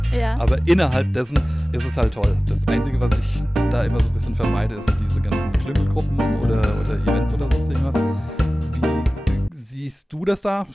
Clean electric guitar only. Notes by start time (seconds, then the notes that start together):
0.04 A#3 D4 G4 A#4
0.92 A#3 D#4 G4 A#4
1.80 A#3 D#4 G4 A#4
2.03 muted clean electric guitar stroke
2.68 A#3 D4 G4 A#4
3.56 A#3 D4 G4 A#4
4.43 A3 C4 F4 A4
5.32 A3 C4 F4 A4
5.55 muted clean electric guitar stroke
6.19 A#3 D4 G4 A#4
7.08 A#3 D4 G4 A#4
7.95 A#3 D#4 G4 A#4
8.83 A#3 D#4 G4 A#4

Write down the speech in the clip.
Ja. Aber innerhalb dessen ist es halt toll. Das Einzige, was ich da immer so ein bisschen vermeide, ist so diese ganzen Klüngelgruppen oder, oder Events oder sonst irgendwas. Wie siehst du das da?